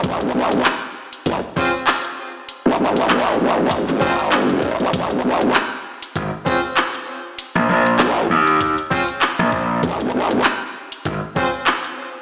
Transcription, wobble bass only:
X:1
M:4/4
L:1/16
Q:"Swing 16ths" 1/4=98
K:Bbm
V:1 name="Wobble bass" clef=bass
B,,,2 B,,,2 z4 A,,, z6 z | z B,,, B,,,2 B,,,2 B,,,3 A,,,6 B,,, | B,,,2 B,,,2 z12 | z4 B,,,2 z8 z2 |
B,,,2 B,,,2 z12 |]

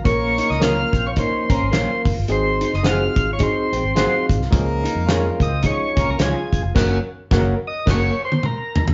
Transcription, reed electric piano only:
X:1
M:4/4
L:1/8
Q:"Swing" 1/4=108
K:Abmix
V:1 name="Reed electric piano"
[F,B,DB] z [F,B,DB] z [F,B,DB] z [F,B,DB] z | [G,CEA] z [G,CEGA] z [G,CEA] z [G,B,CEA] z | [F,A,DA] z [F,A,DB] z [F,A,DF] z [F,A,DEF] z | [G,B,DB] z [G,B,DB] z [G,B,D] z3 |]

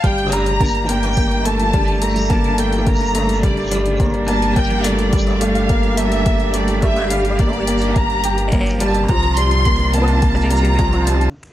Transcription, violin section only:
X:1
M:4/4
L:1/8
Q:1/4=106
K:Gm
V:1 name="Violin section"
g b2 g2 a2 b | a g b2 d2 z a | g d2 f2 =e2 d | =e f d2 b2 z a |
b c'2 a2 b2 a |]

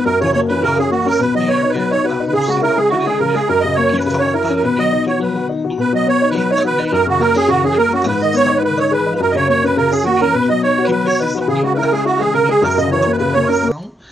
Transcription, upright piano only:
X:1
M:4/4
L:1/8
Q:"Swing" 1/4=210
K:B
V:1 name="Upright piano"
F,, C, A, C C, C A, C | B,, F, B, D F, D F D | C, G, E G, E G, C, G, | F,, C, A, C C, C E C |
B,, F, D F F, F D F | B,, F, B, D F, D F D | F,, C, A, C C, C A, C | G,, D, B, D D, D G D |
F,, C, A, C C, C A, C | B,, F, D F F, F D F | C, G, E G, E G, C, G, | F,, C, E, A, C, A, C A, |]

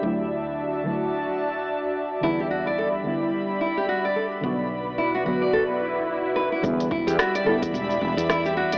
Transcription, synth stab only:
X:1
M:4/4
L:1/8
Q:"Swing 16ths" 1/4=109
K:Em
V:1 name="Synth stab" clef=bass
[D,F,A,E]3 [D,F,A,E]4- [D,F,A,E] | [D,G,B,E]3 [D,G,B,E]4- [D,G,B,E] | [D,F,B,F]3 [D,F,B,F]4- [D,F,B,F] | [D,G,B,E]3 [D,G,B,E]4- [D,G,B,E] |]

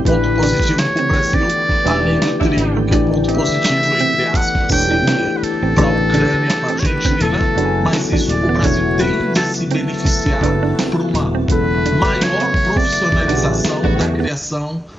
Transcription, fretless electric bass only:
X:1
M:4/4
L:1/16
Q:"Swing 16ths" 1/4=84
K:Am
V:1 name="Fretless electric bass" clef=bass
A,,,3 z6 z E,,,2 z2 ^G,,,2 | A,,,3 z6 z E,,,2 z3 A,,, | A,,,3 z4 z E,,, z ^F,,,2 z2 _E,,,2 | E,,,3 z6 z ^F,,,2 z2 _E,,,2 |
E,,,3 z6 E,, B,,, A,,, z A,,, E,,2 |]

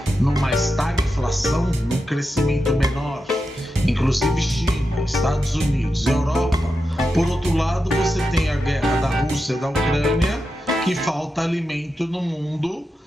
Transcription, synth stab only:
X:1
M:4/4
L:1/16
Q:"Swing 16ths" 1/4=65
K:Gdor
V:1 name="Synth stab"
z2 [DGB] z2 [GB] [DGB] z3 [CEA] [CEA] z2 [CEA] z | z2 [DGB] z2 [GB] [DGB] z3 [CEA] [CEA] z2 [CEA] z | z2 [DGB] z2 [GB] [DGB] z3 [CEA] [CEA] z2 [CEA] z |]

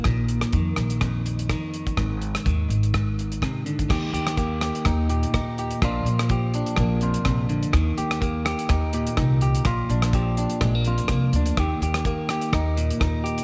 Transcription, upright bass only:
X:1
M:4/4
L:1/8
Q:"Swing 16ths" 1/4=125
K:Eb
V:1 name="Upright bass" clef=bass
B,,,2 F,, B,,,4 z | A,,,2 E,, A,,,4 z | E,, E,,3 E,,2 E,,2 | B,,, B,,,3 B,,,2 B,,,2 |
E,, E,,3 E,,2 C,,2 | B,,, B,,,3 B,,,2 C,, D,, | E,, E,,3 E,,2 E,,2 |]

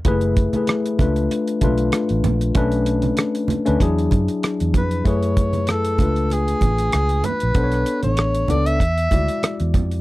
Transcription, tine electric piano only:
X:1
M:4/4
L:1/16
Q:"Swing 16ths" 1/4=96
K:F#m
V:1 name="Tine electric piano"
[A,EGB]2 z [A,EGB]3 [A,D^EB]3 z [A,DEB]4- [A,DEB] z | [A,CDB]4- [A,CDB] z2 [A,CDB] [F,DEG]6 z2 | [A,EGB]4- [A,EGB] z [A,D^EB]6 z4 | [B,DA^Bc]4- [=B,DA^Bc] z [=B,DAd]2 z2 [G,EFd]4- [G,EFd] z |]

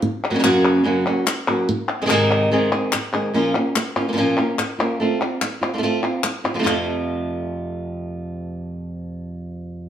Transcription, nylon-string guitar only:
X:1
M:4/4
L:1/8
Q:1/4=145
K:none
V:1 name="Nylon-string guitar"
z2 [_G,,_D,_G,_B,_D_G]2 [G,,D,G,B,DG] [G,B,DG] z [G,B,DG] | z2 [_A,,C,_E,_A,C_A]2 [A,,C,E,A,CA] [E,A,CA] z [E,A,CA] | [_B,,F,_B,_DF] [B,DF] z [B,DF] [B,,F,B,DF] [B,DF] z [B,DF] | [A,CF] [CF] z [CF] [A,CF] [CF] z [CF] |
[F,,C,F,A,CF]8- | [F,,C,F,A,CF]8 |]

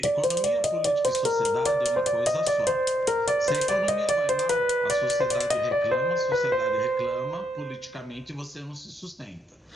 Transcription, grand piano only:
X:1
M:4/4
L:1/16
Q:1/4=148
K:Cm
V:1 name="Grand piano"
d2 c2 d2 e2 d2 c2 B4 | d3 c d2 e2 d2 c4 B2 | d2 c2 d2 e2 d2 c2 =B4 | d3 c d2 e2 d2 c4 =B2 |
c12 z4 | z16 |]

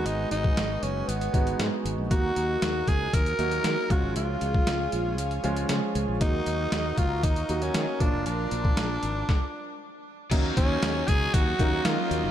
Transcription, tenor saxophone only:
X:1
M:4/4
L:1/16
Q:1/4=117
K:Ebm
V:1 name="Tenor saxophone"
E2 E4 D2 C4 z4 | G6 A2 B6 G2 | F12 z4 | E6 F2 E3 D3 =D2 |
=D12 z4 | z2 D4 A2 G4 F4 |]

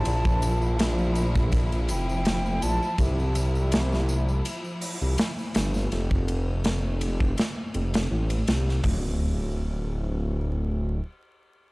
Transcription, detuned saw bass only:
X:1
M:4/4
L:1/16
Q:"Swing 16ths" 1/4=82
K:F
V:1 name="Detuned saw bass" clef=bass
B,,,8- B,,,2 F,,,4 B,,, z | C,,8 z3 C,, z2 G,,,2 | F,,,8 z2 F,,,2 A,,,2 C,,2 | D,,,12 z4 |]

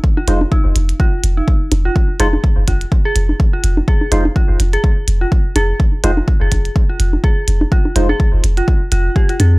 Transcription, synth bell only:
X:1
M:4/4
L:1/16
Q:"Swing 16ths" 1/4=125
K:Fm
V:1 name="Synth bell"
z F z2 E z3 F z2 E z3 F | z2 A z3 F z2 A z3 F z2 | A z3 F z2 A z3 F z2 A z | z2 F z2 A z3 F z2 A z3 |
F z2 A z3 F z2 F z G F A z |]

